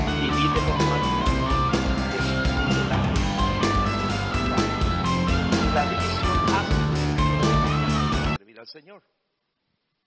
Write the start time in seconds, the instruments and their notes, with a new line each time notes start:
Already playing: distorted electric guitar D3 A3 D4
0.07 picked electric bass D2, distorted electric guitar F#4, lead electric guitar F#5, closed hi-hat
0.29 picked electric bass D2, distorted electric guitar A3, lead electric guitar D5, closed hi-hat
0.51 distorted electric guitar D3, lead electric guitar C5
0.55 picked electric bass D2, kick, closed hi-hat
0.68 kick
0.76 picked electric bass D2, distorted electric guitar D4, lead electric guitar B4, snare, closed hi-hat
1.02 picked electric bass B1, distorted electric guitar F#4, snare, closed hi-hat
1.21 lead electric guitar C5
1.26 picked electric bass C2, distorted electric guitar C3, kick, closed hi-hat
1.46 picked electric bass C2, lead electric guitar D5, closed hi-hat
1.50 distorted electric guitar C4, kick
1.69 picked electric bass C2, lead electric guitar F5, closed hi-hat
1.74 distorted electric guitar D4, snare
1.86 kick
1.98 distorted electric guitar G4, closed hi-hat
2.10 snare
2.19 picked electric bass C2, distorted electric guitar C4, closed hi-hat
2.45 picked electric bass C2, distorted electric guitar G3, kick, closed hi-hat
2.57 kick
2.67 picked electric bass C2, distorted electric guitar D4, snare
2.90 picked electric bass C2, distorted electric guitar G4, mid tom
3.04 floor tom
3.15 picked electric bass G1, distorted electric guitar G2, kick, closed hi-hat, crash
3.39 picked electric bass G1, distorted electric guitar B3, lead electric guitar C5, kick, closed hi-hat
3.61 picked electric bass G1, distorted electric guitar D4, lead electric guitar D5, snare, closed hi-hat
3.75 kick
3.85 picked electric bass G1, distorted electric guitar G4, lead electric guitar E5, closed hi-hat
3.98 snare
4.09 picked electric bass G1, distorted electric guitar B3, lead electric guitar F5, closed hi-hat
4.32 picked electric bass G1, distorted electric guitar G3, lead electric guitar E5, kick, closed hi-hat
4.46 kick
4.56 picked electric bass G1, distorted electric guitar D4, snare, closed hi-hat
4.80 picked electric bass F1, distorted electric guitar F2, kick, closed hi-hat
5.03 picked electric bass F1, distorted electric guitar F2, lead electric guitar C5, closed hi-hat
5.27 picked electric bass F1, distorted electric guitar A3, lead electric guitar F5, kick, snare, closed hi-hat
5.51 picked electric bass F1, distorted electric guitar C4, snare, closed hi-hat
5.64 lead electric guitar E5, kick
5.74 distorted electric guitar F4, lead electric guitar E5, closed hi-hat
5.97 picked electric bass F1, distorted electric guitar A3, closed hi-hat
6.21 picked electric bass F1, distorted electric guitar F3, lead electric guitar D5, kick, closed hi-hat
6.35 kick
6.44 picked electric bass F1, distorted electric guitar C4, snare, closed hi-hat
6.48 lead electric guitar F#5
6.68 picked electric bass D2, distorted electric guitar D3, kick, snare, closed hi-hat
6.92 picked electric bass D2, distorted electric guitar D3, closed hi-hat
7.17 picked electric bass D2, distorted electric guitar A3, lead electric guitar C5, kick, closed hi-hat
7.39 picked electric bass D2, distorted electric guitar D4, snare, closed hi-hat
7.44 lead electric guitar D5
7.54 kick
7.63 picked electric bass D2, distorted electric guitar F#4, lead electric guitar E5, closed hi-hat
7.87 picked electric bass D2, distorted electric guitar A3, closed hi-hat
8.12 picked electric bass D2, distorted electric guitar D3, lead electric guitar F#5, kick, closed hi-hat
8.24 lead electric guitar E5, kick